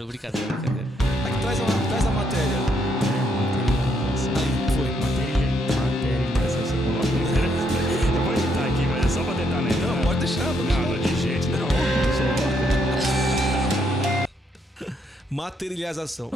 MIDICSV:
0, 0, Header, 1, 7, 480
1, 0, Start_track
1, 0, Tempo, 668151
1, 720, Time_signature, 4, 2, 24, 8
1, 10240, End_track
2, 0, Start_track
2, 0, Title_t, "Flute"
2, 0, Program_c, 0, 73
2, 8410, Note_on_c, 0, 72, 82
2, 8894, Note_on_c, 0, 74, 88
2, 8905, Note_off_c, 0, 72, 0
2, 9365, Note_on_c, 0, 79, 106
2, 9376, Note_off_c, 0, 74, 0
2, 9843, Note_off_c, 0, 79, 0
2, 10085, Note_on_c, 0, 77, 110
2, 10240, Note_off_c, 0, 77, 0
2, 10240, End_track
3, 0, Start_track
3, 0, Title_t, "Analog synth pad"
3, 0, Program_c, 1, 89
3, 724, Note_on_c, 1, 79, 87
3, 728, Note_on_c, 1, 72, 69
3, 730, Note_on_c, 1, 62, 75
3, 730, Note_on_c, 1, 67, 68
3, 2628, Note_off_c, 1, 79, 0
3, 2646, Note_on_c, 1, 77, 83
3, 4545, Note_off_c, 1, 62, 0
3, 4545, Note_off_c, 1, 67, 0
3, 4549, Note_off_c, 1, 77, 0
3, 4560, Note_on_c, 1, 69, 74
3, 4560, Note_on_c, 1, 81, 83
3, 4562, Note_on_c, 1, 65, 75
3, 8373, Note_off_c, 1, 69, 0
3, 8373, Note_off_c, 1, 81, 0
3, 8374, Note_off_c, 1, 65, 0
3, 8382, Note_off_c, 1, 72, 0
3, 8409, Note_on_c, 1, 79, 82
3, 8411, Note_on_c, 1, 62, 74
3, 8411, Note_on_c, 1, 72, 75
3, 8412, Note_on_c, 1, 67, 75
3, 10240, Note_off_c, 1, 62, 0
3, 10240, Note_off_c, 1, 67, 0
3, 10240, Note_off_c, 1, 72, 0
3, 10240, Note_off_c, 1, 79, 0
3, 10240, End_track
4, 0, Start_track
4, 0, Title_t, "Overdriven electric guitar"
4, 0, Program_c, 2, 29
4, 732, Note_on_c, 2, 62, 81
4, 4573, Note_on_c, 2, 57, 75
4, 4574, Note_off_c, 2, 62, 0
4, 4579, Note_on_c, 2, 60, 71
4, 8399, Note_off_c, 2, 60, 0
4, 8405, Note_off_c, 2, 57, 0
4, 8413, Note_on_c, 2, 62, 82
4, 10240, Note_off_c, 2, 62, 0
4, 10240, End_track
5, 0, Start_track
5, 0, Title_t, "Distorted electric guitar"
5, 0, Program_c, 3, 30
5, 714, Note_on_c, 3, 48, 81
5, 725, Note_on_c, 3, 55, 87
5, 737, Note_on_c, 3, 60, 95
5, 1193, Note_off_c, 3, 48, 0
5, 1196, Note_on_c, 3, 48, 75
5, 1205, Note_off_c, 3, 55, 0
5, 1208, Note_on_c, 3, 55, 75
5, 1213, Note_off_c, 3, 60, 0
5, 1216, Note_on_c, 3, 60, 84
5, 1432, Note_off_c, 3, 60, 0
5, 1435, Note_on_c, 3, 60, 68
5, 1454, Note_off_c, 3, 55, 0
5, 1457, Note_on_c, 3, 55, 54
5, 1666, Note_off_c, 3, 48, 0
5, 1668, Note_off_c, 3, 55, 0
5, 1669, Note_on_c, 3, 48, 89
5, 1677, Note_on_c, 3, 55, 97
5, 1686, Note_off_c, 3, 60, 0
5, 1689, Note_on_c, 3, 60, 96
5, 2137, Note_off_c, 3, 48, 0
5, 2145, Note_on_c, 3, 48, 71
5, 2153, Note_off_c, 3, 55, 0
5, 2162, Note_on_c, 3, 55, 76
5, 2166, Note_off_c, 3, 60, 0
5, 2169, Note_on_c, 3, 60, 80
5, 2625, Note_off_c, 3, 48, 0
5, 2634, Note_on_c, 3, 48, 88
5, 2640, Note_off_c, 3, 55, 0
5, 2648, Note_on_c, 3, 55, 84
5, 2655, Note_off_c, 3, 60, 0
5, 2658, Note_on_c, 3, 60, 90
5, 3104, Note_off_c, 3, 48, 0
5, 3113, Note_on_c, 3, 48, 69
5, 3120, Note_off_c, 3, 55, 0
5, 3129, Note_on_c, 3, 55, 71
5, 3134, Note_off_c, 3, 60, 0
5, 3137, Note_on_c, 3, 60, 85
5, 3354, Note_off_c, 3, 60, 0
5, 3357, Note_on_c, 3, 60, 66
5, 3371, Note_off_c, 3, 55, 0
5, 3380, Note_on_c, 3, 55, 52
5, 3581, Note_off_c, 3, 48, 0
5, 3590, Note_on_c, 3, 48, 88
5, 3598, Note_off_c, 3, 55, 0
5, 3606, Note_on_c, 3, 55, 90
5, 3614, Note_off_c, 3, 60, 0
5, 3617, Note_on_c, 3, 60, 102
5, 4064, Note_off_c, 3, 48, 0
5, 4072, Note_on_c, 3, 48, 73
5, 4079, Note_off_c, 3, 55, 0
5, 4088, Note_on_c, 3, 55, 66
5, 4094, Note_off_c, 3, 60, 0
5, 4097, Note_on_c, 3, 60, 80
5, 4546, Note_off_c, 3, 48, 0
5, 4554, Note_off_c, 3, 55, 0
5, 4558, Note_on_c, 3, 41, 76
5, 4572, Note_on_c, 3, 48, 90
5, 4581, Note_on_c, 3, 53, 90
5, 5040, Note_off_c, 3, 41, 0
5, 5042, Note_on_c, 3, 41, 69
5, 5046, Note_off_c, 3, 48, 0
5, 5055, Note_on_c, 3, 48, 77
5, 5065, Note_off_c, 3, 53, 0
5, 5068, Note_on_c, 3, 53, 73
5, 5277, Note_off_c, 3, 53, 0
5, 5279, Note_on_c, 3, 53, 66
5, 5296, Note_off_c, 3, 48, 0
5, 5304, Note_on_c, 3, 48, 56
5, 5522, Note_off_c, 3, 41, 0
5, 5525, Note_on_c, 3, 41, 82
5, 5527, Note_off_c, 3, 48, 0
5, 5535, Note_on_c, 3, 48, 84
5, 5539, Note_off_c, 3, 53, 0
5, 5548, Note_on_c, 3, 53, 104
5, 5993, Note_off_c, 3, 41, 0
5, 6002, Note_off_c, 3, 48, 0
5, 6002, Note_on_c, 3, 41, 69
5, 6010, Note_on_c, 3, 48, 83
5, 6016, Note_off_c, 3, 53, 0
5, 6024, Note_on_c, 3, 53, 82
5, 6471, Note_off_c, 3, 41, 0
5, 6480, Note_on_c, 3, 41, 80
5, 6485, Note_off_c, 3, 48, 0
5, 6494, Note_on_c, 3, 48, 86
5, 6496, Note_off_c, 3, 53, 0
5, 6504, Note_on_c, 3, 53, 94
5, 6611, Note_off_c, 3, 60, 0
5, 6952, Note_off_c, 3, 41, 0
5, 6961, Note_on_c, 3, 41, 75
5, 6965, Note_off_c, 3, 48, 0
5, 6974, Note_on_c, 3, 48, 78
5, 6977, Note_off_c, 3, 53, 0
5, 6986, Note_on_c, 3, 53, 73
5, 7191, Note_off_c, 3, 53, 0
5, 7200, Note_on_c, 3, 53, 63
5, 7216, Note_off_c, 3, 48, 0
5, 7224, Note_on_c, 3, 48, 54
5, 7433, Note_off_c, 3, 41, 0
5, 7442, Note_on_c, 3, 41, 89
5, 7447, Note_off_c, 3, 48, 0
5, 7456, Note_off_c, 3, 53, 0
5, 7456, Note_on_c, 3, 48, 84
5, 7465, Note_on_c, 3, 53, 92
5, 7909, Note_off_c, 3, 41, 0
5, 7917, Note_on_c, 3, 41, 76
5, 7922, Note_off_c, 3, 48, 0
5, 7930, Note_on_c, 3, 48, 75
5, 7933, Note_off_c, 3, 53, 0
5, 7942, Note_on_c, 3, 53, 75
5, 8387, Note_off_c, 3, 41, 0
5, 8393, Note_off_c, 3, 48, 0
5, 8399, Note_off_c, 3, 53, 0
5, 8403, Note_on_c, 3, 48, 78
5, 8414, Note_on_c, 3, 55, 88
5, 8424, Note_on_c, 3, 60, 93
5, 8631, Note_off_c, 3, 60, 0
5, 8634, Note_on_c, 3, 60, 72
5, 8659, Note_off_c, 3, 55, 0
5, 8662, Note_on_c, 3, 55, 59
5, 8872, Note_off_c, 3, 48, 0
5, 8875, Note_on_c, 3, 48, 72
5, 8883, Note_off_c, 3, 55, 0
5, 8886, Note_on_c, 3, 55, 79
5, 8897, Note_off_c, 3, 60, 0
5, 8900, Note_on_c, 3, 60, 92
5, 9114, Note_off_c, 3, 60, 0
5, 9117, Note_on_c, 3, 60, 69
5, 9136, Note_off_c, 3, 55, 0
5, 9139, Note_on_c, 3, 55, 54
5, 9354, Note_off_c, 3, 48, 0
5, 9357, Note_on_c, 3, 48, 84
5, 9358, Note_off_c, 3, 55, 0
5, 9366, Note_on_c, 3, 55, 92
5, 9374, Note_off_c, 3, 60, 0
5, 9377, Note_on_c, 3, 60, 95
5, 9593, Note_off_c, 3, 60, 0
5, 9596, Note_on_c, 3, 60, 68
5, 9610, Note_off_c, 3, 55, 0
5, 9619, Note_on_c, 3, 55, 53
5, 9831, Note_off_c, 3, 48, 0
5, 9839, Note_on_c, 3, 48, 79
5, 9844, Note_off_c, 3, 55, 0
5, 9853, Note_on_c, 3, 55, 70
5, 9862, Note_off_c, 3, 60, 0
5, 9865, Note_on_c, 3, 60, 85
5, 10071, Note_off_c, 3, 60, 0
5, 10074, Note_on_c, 3, 60, 70
5, 10093, Note_off_c, 3, 55, 0
5, 10101, Note_on_c, 3, 55, 53
5, 10240, Note_off_c, 3, 48, 0
5, 10240, Note_off_c, 3, 55, 0
5, 10240, Note_off_c, 3, 60, 0
5, 10240, End_track
6, 0, Start_track
6, 0, Title_t, "Fingered electric bass"
6, 0, Program_c, 4, 33
6, 722, Note_on_c, 4, 36, 84
6, 866, Note_off_c, 4, 36, 0
6, 965, Note_on_c, 4, 31, 84
6, 1108, Note_off_c, 4, 31, 0
6, 1197, Note_on_c, 4, 43, 88
6, 1343, Note_off_c, 4, 43, 0
6, 1442, Note_on_c, 4, 36, 80
6, 1587, Note_off_c, 4, 36, 0
6, 1678, Note_on_c, 4, 36, 83
6, 1824, Note_off_c, 4, 36, 0
6, 1924, Note_on_c, 4, 31, 85
6, 2068, Note_off_c, 4, 31, 0
6, 2159, Note_on_c, 4, 48, 75
6, 2305, Note_off_c, 4, 48, 0
6, 2399, Note_on_c, 4, 43, 81
6, 2545, Note_off_c, 4, 43, 0
6, 2647, Note_on_c, 4, 36, 81
6, 2791, Note_off_c, 4, 36, 0
6, 2887, Note_on_c, 4, 36, 90
6, 3031, Note_off_c, 4, 36, 0
6, 3118, Note_on_c, 4, 36, 80
6, 3265, Note_off_c, 4, 36, 0
6, 3365, Note_on_c, 4, 36, 73
6, 3510, Note_off_c, 4, 36, 0
6, 3603, Note_on_c, 4, 36, 82
6, 3749, Note_off_c, 4, 36, 0
6, 3843, Note_on_c, 4, 36, 85
6, 3989, Note_off_c, 4, 36, 0
6, 4090, Note_on_c, 4, 36, 72
6, 4234, Note_off_c, 4, 36, 0
6, 4327, Note_on_c, 4, 36, 90
6, 4472, Note_off_c, 4, 36, 0
6, 4566, Note_on_c, 4, 29, 84
6, 4711, Note_off_c, 4, 29, 0
6, 4805, Note_on_c, 4, 36, 84
6, 4951, Note_off_c, 4, 36, 0
6, 5044, Note_on_c, 4, 36, 82
6, 5190, Note_off_c, 4, 36, 0
6, 5287, Note_on_c, 4, 29, 81
6, 5432, Note_off_c, 4, 29, 0
6, 5527, Note_on_c, 4, 29, 89
6, 5672, Note_off_c, 4, 29, 0
6, 5769, Note_on_c, 4, 36, 79
6, 5913, Note_off_c, 4, 36, 0
6, 6007, Note_on_c, 4, 41, 79
6, 6152, Note_off_c, 4, 41, 0
6, 6242, Note_on_c, 4, 36, 85
6, 6389, Note_off_c, 4, 36, 0
6, 6488, Note_on_c, 4, 29, 90
6, 6633, Note_off_c, 4, 29, 0
6, 6722, Note_on_c, 4, 29, 83
6, 6868, Note_off_c, 4, 29, 0
6, 6963, Note_on_c, 4, 29, 87
6, 7109, Note_off_c, 4, 29, 0
6, 7210, Note_on_c, 4, 29, 76
6, 7354, Note_off_c, 4, 29, 0
6, 7445, Note_on_c, 4, 29, 86
6, 7590, Note_off_c, 4, 29, 0
6, 7688, Note_on_c, 4, 29, 80
6, 7832, Note_off_c, 4, 29, 0
6, 7922, Note_on_c, 4, 29, 69
6, 8068, Note_off_c, 4, 29, 0
6, 8157, Note_on_c, 4, 29, 86
6, 8304, Note_off_c, 4, 29, 0
6, 8406, Note_on_c, 4, 36, 85
6, 8827, Note_off_c, 4, 36, 0
6, 8877, Note_on_c, 4, 36, 80
6, 9301, Note_off_c, 4, 36, 0
6, 9364, Note_on_c, 4, 36, 93
6, 9574, Note_off_c, 4, 36, 0
6, 9602, Note_on_c, 4, 36, 86
6, 9812, Note_off_c, 4, 36, 0
6, 9834, Note_on_c, 4, 43, 78
6, 10240, Note_off_c, 4, 43, 0
6, 10240, End_track
7, 0, Start_track
7, 0, Title_t, "Drums"
7, 245, Note_on_c, 9, 38, 67
7, 317, Note_off_c, 9, 38, 0
7, 358, Note_on_c, 9, 48, 73
7, 430, Note_off_c, 9, 48, 0
7, 480, Note_on_c, 9, 47, 82
7, 552, Note_off_c, 9, 47, 0
7, 721, Note_on_c, 9, 36, 102
7, 722, Note_on_c, 9, 46, 46
7, 793, Note_off_c, 9, 36, 0
7, 794, Note_off_c, 9, 46, 0
7, 1203, Note_on_c, 9, 46, 48
7, 1211, Note_on_c, 9, 38, 108
7, 1275, Note_off_c, 9, 46, 0
7, 1283, Note_off_c, 9, 38, 0
7, 1443, Note_on_c, 9, 36, 79
7, 1515, Note_off_c, 9, 36, 0
7, 1684, Note_on_c, 9, 46, 53
7, 1756, Note_off_c, 9, 46, 0
7, 1924, Note_on_c, 9, 36, 89
7, 1996, Note_off_c, 9, 36, 0
7, 2163, Note_on_c, 9, 46, 51
7, 2171, Note_on_c, 9, 38, 110
7, 2235, Note_off_c, 9, 46, 0
7, 2243, Note_off_c, 9, 38, 0
7, 2644, Note_on_c, 9, 36, 102
7, 2644, Note_on_c, 9, 46, 47
7, 2716, Note_off_c, 9, 36, 0
7, 2716, Note_off_c, 9, 46, 0
7, 3127, Note_on_c, 9, 46, 47
7, 3135, Note_on_c, 9, 38, 96
7, 3199, Note_off_c, 9, 46, 0
7, 3207, Note_off_c, 9, 38, 0
7, 3365, Note_on_c, 9, 36, 76
7, 3436, Note_off_c, 9, 36, 0
7, 3602, Note_on_c, 9, 46, 44
7, 3674, Note_off_c, 9, 46, 0
7, 3845, Note_on_c, 9, 36, 82
7, 3916, Note_off_c, 9, 36, 0
7, 4083, Note_on_c, 9, 46, 46
7, 4091, Note_on_c, 9, 38, 107
7, 4155, Note_off_c, 9, 46, 0
7, 4162, Note_off_c, 9, 38, 0
7, 4563, Note_on_c, 9, 46, 46
7, 4566, Note_on_c, 9, 36, 109
7, 4635, Note_off_c, 9, 46, 0
7, 4638, Note_off_c, 9, 36, 0
7, 5045, Note_on_c, 9, 46, 45
7, 5052, Note_on_c, 9, 38, 101
7, 5116, Note_off_c, 9, 46, 0
7, 5124, Note_off_c, 9, 38, 0
7, 5285, Note_on_c, 9, 36, 84
7, 5357, Note_off_c, 9, 36, 0
7, 5523, Note_on_c, 9, 46, 47
7, 5595, Note_off_c, 9, 46, 0
7, 5766, Note_on_c, 9, 36, 85
7, 5838, Note_off_c, 9, 36, 0
7, 6005, Note_on_c, 9, 46, 47
7, 6013, Note_on_c, 9, 38, 107
7, 6077, Note_off_c, 9, 46, 0
7, 6085, Note_off_c, 9, 38, 0
7, 6484, Note_on_c, 9, 46, 53
7, 6487, Note_on_c, 9, 36, 101
7, 6556, Note_off_c, 9, 46, 0
7, 6559, Note_off_c, 9, 36, 0
7, 6966, Note_on_c, 9, 46, 51
7, 6974, Note_on_c, 9, 38, 107
7, 7038, Note_off_c, 9, 46, 0
7, 7045, Note_off_c, 9, 38, 0
7, 7207, Note_on_c, 9, 36, 72
7, 7279, Note_off_c, 9, 36, 0
7, 7450, Note_on_c, 9, 46, 45
7, 7522, Note_off_c, 9, 46, 0
7, 7688, Note_on_c, 9, 36, 86
7, 7760, Note_off_c, 9, 36, 0
7, 7932, Note_on_c, 9, 46, 44
7, 7940, Note_on_c, 9, 38, 108
7, 8004, Note_off_c, 9, 46, 0
7, 8012, Note_off_c, 9, 38, 0
7, 8407, Note_on_c, 9, 36, 112
7, 8408, Note_on_c, 9, 49, 98
7, 8479, Note_off_c, 9, 36, 0
7, 8480, Note_off_c, 9, 49, 0
7, 8646, Note_on_c, 9, 36, 77
7, 8649, Note_on_c, 9, 51, 59
7, 8718, Note_off_c, 9, 36, 0
7, 8721, Note_off_c, 9, 51, 0
7, 8888, Note_on_c, 9, 51, 93
7, 8896, Note_on_c, 9, 38, 108
7, 8960, Note_off_c, 9, 51, 0
7, 8968, Note_off_c, 9, 38, 0
7, 9126, Note_on_c, 9, 36, 79
7, 9132, Note_on_c, 9, 51, 64
7, 9198, Note_off_c, 9, 36, 0
7, 9204, Note_off_c, 9, 51, 0
7, 9372, Note_on_c, 9, 51, 89
7, 9444, Note_off_c, 9, 51, 0
7, 9609, Note_on_c, 9, 51, 73
7, 9681, Note_off_c, 9, 51, 0
7, 9846, Note_on_c, 9, 51, 91
7, 9854, Note_on_c, 9, 38, 104
7, 9917, Note_off_c, 9, 51, 0
7, 9925, Note_off_c, 9, 38, 0
7, 10083, Note_on_c, 9, 51, 73
7, 10155, Note_off_c, 9, 51, 0
7, 10240, End_track
0, 0, End_of_file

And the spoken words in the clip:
Brincadeira, brincadeira. Aqui, traz, a, traz a matéria. É, materialização. Aí, foi. Materiali... Materialização. Nossa, interessante. eu vou editar aqui, mas é só pra tentar lembrar. Não, pode deixar, pode não, deixar. não, de jeito não. Não sou louco. Materialização.